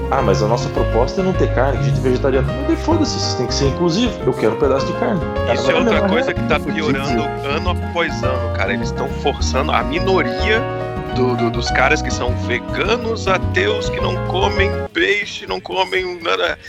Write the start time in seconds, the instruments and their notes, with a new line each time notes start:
Already playing: upright bass C2, nylon-string guitar F3 C#4 G#4 C5, trombone C4, grand piano A#4
0.03 cavaquinho C#5 F5 A#5
0.18 upright bass C#2, nylon-string guitar C#3 C4 F4 G#4, trombone F4, cavaquinho F4 C5 C#5 F5, grand piano C5
0.34 cavaquinho C5 C#5 F5
0.47 muted cavaquinho stroke
0.61 upright bass G#1, nylon-string guitar C4 F4 G#4, cavaquinho C5 C#5 F5
0.76 upright bass G#1, nylon-string guitar G#3, cavaquinho F4 C5 C#5 F5, grand piano C#5
0.91 nylon-string guitar C4 F4 G#4, cavaquinho C5 C#5 F5
1.18 upright bass C#2, nylon-string guitar C4 F4 G#4, cavaquinho C5 C#5 F5
1.34 upright bass G#1, nylon-string guitar C#3 C4 F4 G#4, trombone C#4, cavaquinho F4 C5 C#5 F5, grand piano C#5
1.49 cavaquinho C5 C#5 F5
1.63 muted cavaquinho stroke
1.75 upright bass C#3, nylon-string guitar C4 F4 G#4, cavaquinho C5 C#5 F5
1.92 upright bass G#1, nylon-string guitar G#3, trombone D#4
2.06 nylon-string guitar C4 F4 G#4, cavaquinho C5 C#5 F5
2.19 trombone F4, cavaquinho F4 C5 C#5 F5
2.33 upright bass C#2, cavaquinho C5 C#5 F5
2.48 upright bass C2, nylon-string guitar C3 A#3 D#4 G4, cavaquinho D#4 A#4 C5 D#5, trombone G4, grand piano D#5
2.63 cavaquinho A#4 C5 D#5
2.77 muted cavaquinho stroke
2.90 upright bass G2, nylon-string guitar A#3 D#4 G4, cavaquinho A#4 C5 D#5
3.06 upright bass G2, nylon-string guitar G3, cavaquinho D#4 A#4 C5 D#5
3.22 nylon-string guitar A#3 D#4 G4, cavaquinho A#4 C5 D#5
3.48 upright bass C2, nylon-string guitar C4 D#4 A4, cavaquinho A#4 C5 D#5
3.63 upright bass F2, nylon-string guitar F3, trombone F4, cavaquinho F4 A4 C5 D#5, grand piano C5
3.79 cavaquinho A4 C5 D#5
3.92 muted cavaquinho stroke
4.06 upright bass F3, nylon-string guitar C4 D#4 A4, cavaquinho A4 C5 D#5
4.20 upright bass C2, nylon-string guitar C3, grand piano A4
4.37 nylon-string guitar C4 D#4 A4, cavaquinho A4 C5 D#5
4.48 cavaquinho F4 A4 C5 D#5, grand piano A#4
4.63 upright bass F2, cavaquinho A4 C5 D#5
4.78 upright bass A#1, nylon-string guitar A#2 G#3 C#4 F4, trombone G#4, cavaquinho A#4 C#5 F5 G#5, grand piano C5
4.94 cavaquinho C#5 F5 G#5
5.07 muted cavaquinho stroke
5.21 upright bass F2, nylon-string guitar G#3 C#4 F4, cavaquinho C#5 F5 G#5
5.36 upright bass F2, nylon-string guitar F3, cavaquinho A#4 C#5 F5 G#5, grand piano C#5
5.51 nylon-string guitar G#3 C#4 F4, cavaquinho C#5 F5 G#5
5.64 grand piano C#5
5.78 upright bass A#1, nylon-string guitar G#3 C#4 F4, cavaquinho C#5 F5 G#5
5.93 upright bass F2, nylon-string guitar A#2 G#3 C#4 F4, trombone F4, cavaquinho A#4 C#5 F5 G#5, grand piano C#5
6.10 cavaquinho C#5 F5 G#5
6.23 muted cavaquinho stroke
6.36 upright bass A#2, nylon-string guitar G#3 C#4 F4, cavaquinho C#5 F5 G#5
6.52 upright bass F2, nylon-string guitar F3, trombone F4
6.67 nylon-string guitar G#3 C#4 F4, cavaquinho C#5 F5 G#5
6.79 trombone G#4, cavaquinho A#4 C#5 F5 G#5
6.93 upright bass A#1, cavaquinho C#5 F5 G#5
7.08 upright bass A#1, nylon-string guitar A#2 G#3 D4 F4, cavaquinho D4 A#4 F5 G#5, trombone G#4, grand piano F5
7.24 cavaquinho A#4 F5 G#5
7.38 muted cavaquinho stroke
7.51 upright bass F2, nylon-string guitar G#3 D4 F4, cavaquinho A#4 F5 G#5
7.66 upright bass F2, nylon-string guitar F3, cavaquinho D4 A#4 F5 G#5, trombone G#4
7.82 nylon-string guitar G#3 D4 F4, cavaquinho A#4 F5 G#5
7.95 trombone F4
8.08 upright bass A#1, nylon-string guitar G#3 D4 F4, cavaquinho A#4 F5 G#5
8.23 upright bass F2, nylon-string guitar A#2 G#3 D4 F4, cavaquinho D4 A#4 F5 G#5, grand piano D5
8.39 cavaquinho A#4 F5 G#5
8.52 muted cavaquinho stroke
8.65 upright bass A#2, nylon-string guitar G#3 D4 F4, cavaquinho A#4 F5 G#5
8.80 upright bass C2, nylon-string guitar F3, grand piano A#4
8.96 nylon-string guitar G#3 D4 F4, cavaquinho A#4 F5 G#5
9.09 upright bass D2, cavaquinho D4 A#4 F5 G#5
9.23 cavaquinho A#4 F5 G#5
9.39 upright bass D#2, nylon-string guitar D#3 C#4 F#4 A#4, cavaquinho F#4 A#4 C#5 D#5, trombone F#4
9.53 cavaquinho A#4 C#5 D#5
9.67 muted cavaquinho stroke
9.80 upright bass A#1, nylon-string guitar C#4 F#4 A#4, cavaquinho A#4 C#5 D#5
9.96 upright bass A#1, nylon-string guitar A#2, cavaquinho F#4 A#4 C#5 D#5, grand piano C#5
10.12 nylon-string guitar C#4 F#4 A#4, cavaquinho A#4 C#5 D#5
10.24 grand piano C#5
10.38 upright bass D#2, nylon-string guitar C#4 F#4 A#4, cavaquinho A#4 C#5 D#5
10.54 upright bass A#1, nylon-string guitar D#3 C#4 F#4 A#4, cavaquinho F#4 A#4 C#5 D#5, grand piano C#5
10.69 cavaquinho A#4 C#5 D#5
10.80 grand piano D#5, muted cavaquinho stroke
10.96 upright bass D#3, nylon-string guitar C#4 F#4 A#4, cavaquinho A#4 C#5 D#5
11.09 upright bass A#1, nylon-string guitar A#2, grand piano F#5
11.26 nylon-string guitar C#4 F#4 A#4, cavaquinho A#4 C#5 D#5
11.38 cavaquinho F#4 A#4 C#5 D#5, grand piano F5
11.53 upright bass C2, cavaquinho A#4 C#5 D#5
11.66 upright bass B1, nylon-string guitar B2 A3 C#4, cavaquinho D#4 A4 B4, trombone D#4, grand piano F#5
11.71 nylon-string guitar D#4, cavaquinho D#5
11.84 cavaquinho A4 B4 D#5
11.97 muted cavaquinho stroke
12.09 upright bass F#2, nylon-string guitar A3 C#4 D#4, cavaquinho A4 B4 D#5, grand piano D#5
12.26 upright bass F#2, nylon-string guitar F#3, cavaquinho D#4 A4 B4 D#5
12.42 nylon-string guitar A3 C#4 D#4, cavaquinho A4 B4 D#5
12.68 upright bass B1, cavaquinho A4 B4 D#5
12.84 upright bass F#2, nylon-string guitar B2 A3 C#4 D#4, cavaquinho D#4 A4 B4 D#5, trombone D#4
12.99 cavaquinho A4 B4 D#5
13.13 trombone F#4, muted cavaquinho stroke
13.26 upright bass B2, nylon-string guitar A3 C#4 D#4, cavaquinho A4 B4 D#5
13.42 upright bass F#2, nylon-string guitar F#3
13.58 nylon-string guitar A3 C#4 D#4, cavaquinho A4 B4 D#5
13.69 cavaquinho D#4 A4 B4 D#5, grand piano B4
13.84 upright bass B1, cavaquinho A4 B4 D#5
13.99 upright bass A#1, nylon-string guitar A#2 G#3 C#4 F4, trombone G#4, cavaquinho A#4 C#5 F5 G#5, grand piano C5
14.15 cavaquinho C#5 F5 G#5
14.28 muted cavaquinho stroke
14.41 upright bass F2, nylon-string guitar G#3 C#4 F4, cavaquinho C#5 F5 G#5
14.56 upright bass F2, nylon-string guitar F3, cavaquinho A#4 C#5 F5 G#5, grand piano C#5
14.72 cavaquinho C#5 F5 G#5